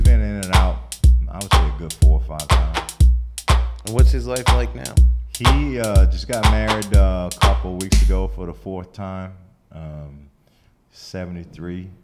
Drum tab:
HH |x--xx--xx--xx--x|x--xx--xx--xx--x|x--xx--xx--xx--x|x--xx--xx--xx--x|
CP |----x-------x---|----x-x-----x---|----x-------x---|----x-x-----x---|
SD |----------------|----------------|----------------|----------------|
BD |o---o---o---o---|o---o---o---o---|o---o---o---o---|o---o---o---o---|

HH |o---------------|----------------|
CP |----------------|----------------|
SD |o---------------|----------------|
BD |o---------------|----------------|